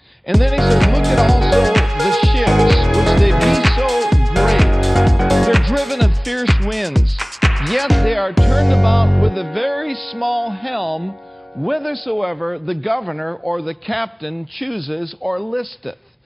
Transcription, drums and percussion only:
0.34 kick loud
0.34 closed hi-hat medium
0.34 tambourine soft
0.34 shaker medium
0.47 shaker soft
0.58 open hi-hat loud
0.58 tambourine medium
0.70 closed hi-hat medium
0.70 tambourine medium
0.70 shaker medium
0.81 kick loud
0.81 clap loud
0.81 closed hi-hat medium
0.81 tambourine soft
0.81 shaker medium
0.95 shaker soft
1.04 open hi-hat loud
1.04 tambourine medium
1.17 closed hi-hat medium
1.17 tambourine soft
1.17 shaker medium
1.29 kick loud
1.29 closed hi-hat medium
1.29 tambourine soft
1.29 shaker medium
1.42 shaker soft
1.52 open hi-hat loud
1.52 tambourine loud
1.64 closed hi-hat medium
1.64 tambourine medium
1.64 shaker medium
1.76 kick loud
1.76 clap loud
1.76 closed hi-hat medium
1.76 tambourine soft
1.76 shaker medium
1.89 shaker soft
2.00 open hi-hat loud
2.00 tambourine medium
2.11 closed hi-hat medium
2.11 tambourine medium
2.11 shaker medium
2.23 kick loud
2.23 closed hi-hat medium
2.23 tambourine soft
2.23 shaker medium
2.36 shaker soft
2.47 open hi-hat loud
2.47 tambourine medium
2.59 closed hi-hat medium
2.59 tambourine medium
2.59 shaker medium
2.70 kick loud
2.70 clap loud
2.70 closed hi-hat medium
2.70 tambourine soft
2.70 shaker medium
2.84 shaker soft
2.94 open hi-hat loud
2.94 tambourine medium
3.06 closed hi-hat medium
3.06 tambourine medium
3.06 shaker medium
3.18 kick loud
3.18 closed hi-hat medium
3.18 tambourine soft
3.18 shaker medium
3.31 shaker soft
3.41 clap medium
3.41 open hi-hat loud
3.41 tambourine loud
3.53 closed hi-hat medium
3.53 tambourine medium
3.53 shaker medium
3.65 kick loud
3.65 clap loud
3.65 closed hi-hat medium
3.65 shaker medium
3.78 shaker soft
3.89 open hi-hat loud
3.89 tambourine loud
4.00 closed hi-hat medium
4.00 tambourine medium
4.00 shaker medium
4.12 kick loud
4.12 closed hi-hat medium
4.12 tambourine soft
4.12 shaker medium
4.25 shaker soft
4.36 open hi-hat loud
4.36 tambourine medium
4.48 closed hi-hat medium
4.48 tambourine medium
4.48 shaker medium
4.59 kick loud
4.59 clap loud
4.59 closed hi-hat medium
4.59 tambourine soft
4.59 shaker medium
4.73 shaker soft
4.83 open hi-hat loud
4.83 tambourine loud
4.95 closed hi-hat medium
4.95 tambourine medium
4.95 shaker medium
5.07 kick loud
5.07 closed hi-hat medium
5.07 tambourine soft
5.07 shaker medium
5.20 shaker soft
5.30 open hi-hat loud
5.30 tambourine loud
5.43 closed hi-hat medium
5.43 tambourine medium
5.43 shaker medium
5.54 kick loud
5.54 clap loud
5.54 closed hi-hat soft
5.54 tambourine soft
5.54 shaker medium
5.67 shaker soft
5.77 open hi-hat loud
5.77 tambourine loud
5.90 closed hi-hat medium
5.90 tambourine medium
5.90 shaker medium
6.01 kick loud
6.01 closed hi-hat soft
6.01 shaker medium
6.14 shaker soft
6.25 open hi-hat loud
6.37 closed hi-hat medium
6.37 shaker medium
6.48 kick loud
6.48 clap loud
6.48 closed hi-hat medium
6.48 shaker medium
6.62 shaker soft
6.72 open hi-hat loud
6.85 closed hi-hat medium
6.85 shaker medium
6.96 kick loud
6.96 closed hi-hat medium
6.96 shaker medium
7.09 shaker soft
7.19 clap medium
7.19 open hi-hat loud
7.32 closed hi-hat medium
7.32 shaker medium
7.43 kick loud
7.43 clap loud
7.43 closed hi-hat soft
7.43 shaker medium
7.56 shaker soft
7.67 open hi-hat loud
7.79 closed hi-hat medium
7.79 shaker medium
7.90 kick loud
7.90 snare medium
8.37 kick loud
8.37 crash medium

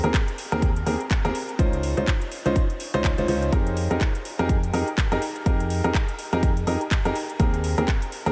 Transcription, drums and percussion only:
0.04 closed hi-hat soft
0.14 kick loud
0.14 clap loud
0.14 closed hi-hat medium
0.28 closed hi-hat soft
0.38 open hi-hat loud
0.52 closed hi-hat soft
0.62 kick loud
0.62 closed hi-hat medium
0.76 closed hi-hat soft
0.86 open hi-hat loud
1.01 closed hi-hat soft
1.11 kick loud
1.11 clap loud
1.11 closed hi-hat medium
1.25 closed hi-hat soft
1.35 open hi-hat loud
1.49 closed hi-hat soft
1.59 kick loud
1.59 closed hi-hat medium
1.73 closed hi-hat soft
1.83 open hi-hat loud
1.97 closed hi-hat soft
2.07 kick loud
2.07 clap loud
2.07 closed hi-hat medium
2.21 closed hi-hat soft
2.32 open hi-hat medium
2.46 closed hi-hat soft
2.56 kick loud
2.56 closed hi-hat medium
2.70 closed hi-hat soft
2.80 open hi-hat loud
2.94 closed hi-hat soft
3.04 kick loud
3.04 clap loud
3.04 closed hi-hat medium
3.18 closed hi-hat soft
3.28 open hi-hat loud
3.42 closed hi-hat soft
3.53 kick loud
3.53 closed hi-hat medium
3.67 closed hi-hat soft
3.77 open hi-hat loud
3.91 closed hi-hat soft
4.01 kick loud
4.01 clap loud
4.01 closed hi-hat medium
4.15 closed hi-hat soft
4.25 open hi-hat loud
4.39 closed hi-hat soft
4.49 kick loud
4.49 closed hi-hat medium
4.63 closed hi-hat soft
4.74 open hi-hat loud
4.88 closed hi-hat soft
4.98 kick loud
4.98 clap loud
4.98 closed hi-hat medium
5.12 closed hi-hat soft
5.22 open hi-hat medium
5.36 closed hi-hat soft
5.46 kick loud
5.46 closed hi-hat medium
5.60 closed hi-hat soft
5.70 open hi-hat loud
5.84 closed hi-hat soft
5.94 kick loud
5.94 clap loud
5.94 closed hi-hat medium
6.09 closed hi-hat soft
6.19 open hi-hat medium
6.33 closed hi-hat soft
6.43 kick loud
6.43 closed hi-hat medium
6.57 closed hi-hat soft
6.67 open hi-hat loud
6.81 closed hi-hat soft
6.91 kick loud
6.91 clap loud
6.91 closed hi-hat medium
7.05 closed hi-hat soft
7.15 open hi-hat medium
7.30 closed hi-hat soft
7.40 kick loud
7.40 closed hi-hat medium
7.54 closed hi-hat soft
7.64 open hi-hat loud
7.78 closed hi-hat soft
7.88 kick loud
7.88 clap loud
7.88 closed hi-hat medium
8.02 closed hi-hat soft
8.12 open hi-hat medium
8.26 closed hi-hat soft

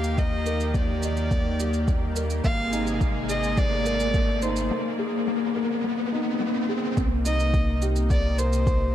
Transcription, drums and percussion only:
0.04 shaker soft
0.18 kick medium
0.18 shaker soft
0.46 shaker medium
0.60 shaker soft
0.74 kick medium
0.74 shaker soft
1.03 shaker medium
1.17 shaker soft
1.31 kick loud
1.31 shaker soft
1.60 shaker medium
1.73 shaker soft
1.88 kick medium
1.88 shaker soft
2.16 shaker medium
2.30 shaker soft
2.44 kick loud
2.44 shaker soft
2.73 shaker medium
2.87 shaker soft
3.01 kick medium
3.01 shaker soft
3.29 shaker medium
3.43 shaker soft
3.57 kick loud
3.57 shaker soft
3.86 shaker medium
4.00 shaker soft
4.14 kick loud
4.14 shaker soft
4.42 shaker medium
4.56 shaker soft
6.97 kick loud
6.97 shaker soft
7.25 shaker medium
7.40 shaker soft
7.54 kick loud
7.54 shaker soft
7.82 shaker medium
7.96 shaker soft
8.10 kick loud
8.10 shaker soft
8.39 shaker medium
8.53 shaker soft
8.67 kick loud
8.67 shaker soft

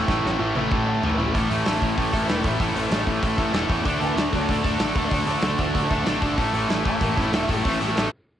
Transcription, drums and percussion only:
0.08 kick loud
0.08 snare medium
0.26 snare medium
0.55 high tom medium
0.71 kick medium
0.71 mid tom medium
1.03 floor tom medium
1.20 floor tom medium
1.35 kick loud
1.35 open hi-hat medium
1.51 open hi-hat medium
1.65 snare loud
1.65 open hi-hat medium
1.82 kick medium
1.82 open hi-hat medium
1.98 kick medium
1.98 open hi-hat medium
2.13 kick medium
2.13 open hi-hat medium
2.29 snare loud
2.29 open hi-hat medium
2.44 kick medium
2.44 open hi-hat medium
2.60 kick medium
2.60 open hi-hat medium
2.76 open hi-hat medium
2.91 snare loud
2.91 open hi-hat medium
3.07 kick medium
3.07 open hi-hat medium
3.23 kick medium
3.23 open hi-hat medium
3.38 kick medium
3.38 open hi-hat medium
3.54 snare loud
3.54 open hi-hat medium
3.70 kick medium
3.70 open hi-hat medium
3.86 kick loud
3.86 open hi-hat medium
4.01 open hi-hat medium
4.18 snare loud
4.18 open hi-hat medium
4.33 kick medium
4.33 open hi-hat medium
4.49 kick medium
4.49 open hi-hat medium
4.65 kick medium
4.65 open hi-hat medium
4.79 snare loud
4.79 open hi-hat medium
4.95 kick loud
4.95 open hi-hat medium
5.11 kick medium
5.11 open hi-hat medium
5.27 open hi-hat medium
5.42 snare loud
5.42 open hi-hat medium
5.58 kick medium
5.58 open hi-hat medium
5.75 kick medium
5.75 open hi-hat medium
5.90 kick medium
5.90 open hi-hat medium
6.06 snare loud
6.06 open hi-hat medium
6.22 kick medium
6.22 open hi-hat medium
6.38 kick medium
6.38 open hi-hat medium
6.54 open hi-hat medium
6.69 snare medium
6.69 open hi-hat medium
6.85 kick medium
6.85 open hi-hat medium
7.00 kick medium
7.00 open hi-hat medium
7.17 kick medium
7.17 open hi-hat medium
7.33 snare loud
7.33 open hi-hat medium
7.49 kick medium
7.49 open hi-hat medium
7.65 kick medium
7.65 open hi-hat medium
7.81 open hi-hat medium
7.97 snare loud
7.97 open hi-hat medium

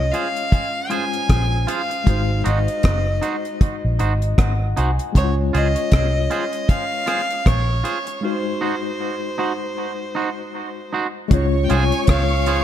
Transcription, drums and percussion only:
0.14 closed hi-hat medium
0.36 closed hi-hat soft
0.52 kick loud
0.52 closed hi-hat medium
0.90 closed hi-hat medium
1.13 closed hi-hat soft
1.29 kick loud
1.29 cross-stick medium
1.29 closed hi-hat medium
1.68 closed hi-hat medium
1.91 closed hi-hat soft
2.07 kick loud
2.07 closed hi-hat medium
2.46 closed hi-hat medium
2.68 closed hi-hat soft
2.83 kick loud
2.83 cross-stick loud
2.83 closed hi-hat medium
3.23 closed hi-hat medium
3.45 closed hi-hat soft
3.61 kick loud
3.61 closed hi-hat medium
3.99 closed hi-hat medium
4.22 closed hi-hat soft
4.38 kick loud
4.38 cross-stick loud
4.38 closed hi-hat medium
4.77 closed hi-hat medium
4.99 closed hi-hat medium
5.15 kick loud
5.15 closed hi-hat medium
5.55 closed hi-hat medium
5.76 closed hi-hat medium
5.92 kick loud
5.92 cross-stick loud
5.92 closed hi-hat medium
6.31 closed hi-hat medium
6.53 closed hi-hat soft
6.69 kick loud
6.69 closed hi-hat medium
7.07 cross-stick medium
7.07 closed hi-hat medium
7.30 closed hi-hat soft
7.46 kick loud
7.46 cross-stick medium
7.46 closed hi-hat medium
7.85 closed hi-hat medium
8.07 closed hi-hat medium
11.31 kick loud
11.31 closed hi-hat medium
11.70 closed hi-hat medium
11.92 closed hi-hat soft
12.07 kick loud
12.07 cross-stick loud
12.07 closed hi-hat medium
12.46 closed hi-hat medium

